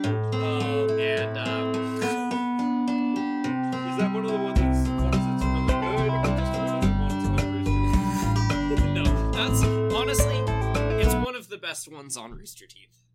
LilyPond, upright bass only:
\new Staff \with { instrumentName = "Upright bass" } { \clef bass \time 4/4 \key c \major \tempo 4 = 106 r1 | r1 | c,8 r16 c,16 c8 c,4 c,4 r8 | g,,8 r16 g,,16 g,8 g,,8 b,,8 a,,8 g,,8 g,,8 |
a,,8 r16 a,,16 a,8 a,,4 a,,4 b,,8 | }